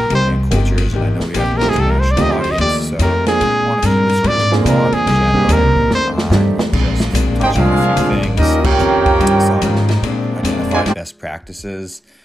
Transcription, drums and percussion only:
0.10 ride medium
0.51 hi-hat pedal medium
0.51 ride medium
0.78 ride medium
1.20 snare soft
1.34 hi-hat pedal medium
1.34 ride medium
1.61 snare soft
1.61 ride medium
1.76 ride medium
2.17 hi-hat pedal soft
2.17 ride medium
2.44 ride medium
2.58 ride medium
2.99 hi-hat pedal medium
2.99 ride medium
3.27 snare medium
3.27 ride medium
3.41 ride medium
3.82 hi-hat pedal medium
3.82 ride medium
4.09 ride medium
4.24 ride medium
4.39 snare soft
4.52 snare medium
4.66 hi-hat pedal medium
4.66 ride medium
4.92 ride medium
5.07 snare soft
5.07 ride medium
5.34 kick medium
5.49 hi-hat pedal medium
5.49 ride medium
5.76 kick medium
5.91 snare medium
6.18 snare medium
6.32 snare medium
6.32 hi-hat pedal medium
6.59 snare loud
6.73 kick medium
6.73 crash medium
7.00 snare medium
7.15 hi-hat pedal medium
7.15 ride medium
7.41 ride medium
7.55 ride medium
7.97 hi-hat pedal medium
7.97 ride medium
8.23 ride medium
8.37 ride medium
8.64 kick loud
8.64 crash medium
8.79 hi-hat pedal medium
9.06 kick medium
9.06 ride medium
9.20 ride medium
9.62 hi-hat pedal medium
9.62 ride medium
9.76 snare soft
9.89 snare medium
9.89 ride medium
10.03 ride medium
10.45 hi-hat pedal medium
10.45 ride medium
10.71 ride medium
10.86 snare soft
10.86 ride medium

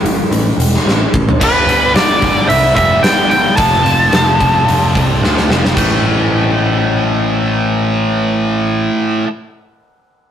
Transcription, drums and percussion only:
0.06 open hi-hat medium
0.32 open hi-hat medium
0.60 open hi-hat medium
0.74 snare soft
0.88 snare medium
1.14 kick medium
1.29 floor tom medium
1.41 kick loud
1.41 crash medium
1.69 open hi-hat medium
1.96 snare loud
1.96 open hi-hat medium
2.22 kick medium
2.22 open hi-hat medium
2.50 open hi-hat medium
2.77 kick medium
2.77 open hi-hat medium
3.04 snare loud
3.04 open hi-hat medium
3.31 open hi-hat soft
3.57 kick loud
3.57 open hi-hat medium
3.86 open hi-hat soft
4.13 snare medium
4.13 open hi-hat medium
4.40 kick medium
4.40 open hi-hat soft
4.68 open hi-hat medium
4.95 kick medium
4.95 open hi-hat soft
5.24 snare medium
5.37 snare medium
5.50 snare medium
5.65 snare medium
5.77 kick medium
5.77 crash medium

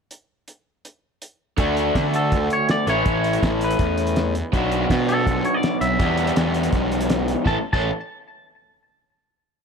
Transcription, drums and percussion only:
0.11 closed hi-hat medium
0.48 closed hi-hat medium
0.85 closed hi-hat medium
1.22 closed hi-hat medium
1.58 kick loud
1.58 closed hi-hat medium
1.77 closed hi-hat medium
1.95 kick medium
1.95 snare loud
1.95 closed hi-hat medium
2.14 closed hi-hat medium
2.32 kick medium
2.32 closed hi-hat medium
2.50 closed hi-hat medium
2.69 snare loud
2.69 closed hi-hat medium
2.87 snare soft
2.87 closed hi-hat medium
3.06 kick loud
3.06 closed hi-hat medium
3.24 closed hi-hat medium
3.33 closed hi-hat medium
3.43 kick medium
3.43 snare loud
3.43 closed hi-hat medium
3.61 closed hi-hat medium
3.71 closed hi-hat medium
3.79 kick loud
3.79 closed hi-hat medium
3.98 closed hi-hat medium
4.07 closed hi-hat medium
4.16 snare loud
4.16 closed hi-hat medium
4.35 closed hi-hat medium
4.53 kick loud
4.53 closed hi-hat medium
4.72 closed hi-hat medium
4.90 kick medium
4.90 snare loud
4.90 closed hi-hat medium
5.09 closed hi-hat medium
5.27 kick loud
5.27 closed hi-hat medium
5.45 closed hi-hat medium
5.63 snare loud
5.63 closed hi-hat medium
5.81 closed hi-hat medium
6.00 kick loud
6.00 closed hi-hat medium
6.17 closed hi-hat medium
6.27 closed hi-hat medium
6.36 snare loud
6.36 closed hi-hat medium
6.54 closed hi-hat medium
6.63 closed hi-hat medium
6.72 kick loud
6.72 closed hi-hat medium
6.92 closed hi-hat medium
7.01 closed hi-hat medium
7.10 snare loud
7.10 closed hi-hat medium
7.28 snare soft
7.28 closed hi-hat medium
7.46 kick loud
7.46 snare medium
7.73 kick loud
7.73 crash medium

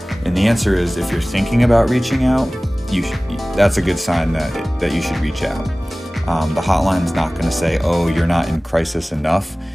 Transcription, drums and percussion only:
0.01 closed hi-hat medium
0.11 kick loud
0.11 snare loud
0.11 clap loud
0.11 closed hi-hat medium
0.11 tambourine medium
0.11 muted conga medium
0.25 closed hi-hat soft
0.25 high conga medium
0.25 low conga loud
0.36 open hi-hat loud
0.36 tambourine medium
0.51 snare loud
0.51 closed hi-hat medium
0.51 tambourine medium
0.51 muted conga medium
0.62 kick loud
0.62 closed hi-hat medium
0.62 tambourine medium
0.62 muted conga medium
0.76 closed hi-hat soft
0.76 open hi-hat medium
0.86 snare medium
0.86 open hi-hat loud
0.86 tambourine medium
1.01 closed hi-hat medium
1.01 muted conga medium
1.01 high conga medium
1.11 kick loud
1.11 snare loud
1.11 clap loud
1.11 closed hi-hat medium
1.11 tambourine medium
1.27 snare soft
1.27 muted conga medium
1.37 open hi-hat loud
1.37 tambourine medium
1.52 closed hi-hat medium
1.52 high conga medium
1.62 kick loud
1.62 closed hi-hat medium
1.62 tambourine medium
1.62 muted conga medium
1.87 open hi-hat loud
1.87 tambourine medium
1.87 muted conga medium
2.02 closed hi-hat medium
2.12 kick loud
2.12 snare loud
2.12 clap loud
2.12 closed hi-hat medium
2.12 tambourine medium
2.28 muted conga medium
2.28 low conga loud
2.37 open hi-hat loud
2.37 tambourine medium
2.53 closed hi-hat medium
2.53 muted conga medium
2.63 kick loud
2.63 closed hi-hat medium
2.63 tambourine loud
2.78 open hi-hat medium
2.88 open hi-hat loud
2.88 tambourine medium
2.88 muted conga medium
3.03 closed hi-hat medium
3.03 high conga loud
3.13 kick loud
3.13 snare loud
3.13 clap loud
3.13 closed hi-hat medium
3.13 tambourine medium
3.13 muted conga medium
3.39 open hi-hat loud
3.39 tambourine medium
3.53 closed hi-hat medium
3.53 muted conga medium
3.53 high conga medium
3.64 kick loud
3.64 closed hi-hat medium
3.64 tambourine medium
3.79 kick medium
3.79 snare medium
3.79 open hi-hat medium
3.79 muted conga medium
3.89 open hi-hat loud
3.89 open hi-hat medium
4.04 closed hi-hat medium
4.14 kick loud
4.14 snare loud
4.14 clap loud
4.14 closed hi-hat medium
4.14 tambourine loud
4.14 muted conga medium
4.29 closed hi-hat soft
4.29 high conga medium
4.29 low conga loud
4.40 open hi-hat loud
4.40 tambourine medium
4.40 muted conga medium
4.54 closed hi-hat medium
4.64 kick loud
4.64 closed hi-hat medium
4.64 tambourine medium
4.79 closed hi-hat soft
4.79 open hi-hat medium
4.79 muted conga medium
4.89 snare medium
4.89 open hi-hat loud
4.89 tambourine medium
5.05 closed hi-hat medium
5.05 muted conga soft
5.05 high conga loud
5.15 kick loud
5.15 snare loud
5.15 clap loud
5.15 closed hi-hat medium
5.15 tambourine loud
5.31 snare soft
5.40 open hi-hat loud
5.40 tambourine medium
5.40 muted conga medium
5.55 closed hi-hat medium
5.55 high conga medium
5.65 kick loud
5.65 closed hi-hat medium
5.65 tambourine medium
5.65 muted conga medium
5.91 open hi-hat loud
5.91 tambourine medium
6.05 closed hi-hat medium
6.05 muted conga medium
6.16 kick loud
6.16 snare loud
6.16 clap loud
6.16 closed hi-hat medium
6.16 tambourine medium
6.30 muted conga medium
6.30 low conga medium
6.41 open hi-hat loud
6.41 tambourine medium
6.56 closed hi-hat medium
6.67 kick loud
6.67 closed hi-hat medium
6.67 tambourine loud
6.67 muted conga medium
6.81 open hi-hat medium
6.91 open hi-hat loud
6.91 tambourine medium
6.91 muted conga soft
7.06 closed hi-hat medium
7.06 high conga loud
7.17 kick loud
7.17 snare loud
7.17 clap loud
7.17 closed hi-hat medium
7.17 tambourine loud
7.32 muted conga medium
7.41 open hi-hat loud
7.41 tambourine medium
7.56 closed hi-hat medium
7.56 muted conga soft
7.56 high conga medium
7.67 kick loud
7.67 closed hi-hat soft
7.67 tambourine medium
7.82 kick medium
7.82 snare medium
7.82 open hi-hat medium
7.92 open hi-hat medium
7.92 open hi-hat loud
7.92 muted conga medium
8.07 closed hi-hat medium
8.17 kick loud
8.17 snare loud
8.17 clap loud
8.17 closed hi-hat medium
8.17 tambourine loud
8.17 muted conga medium
8.33 closed hi-hat soft
8.33 high conga medium
8.33 low conga medium
8.43 open hi-hat loud
8.43 tambourine medium

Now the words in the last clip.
And the answer is if you're thinking about reaching out, you sh- that's a good sign that that you should reach out. Um, the hotline's not going to say, "Oh, you're not in crisis enough,"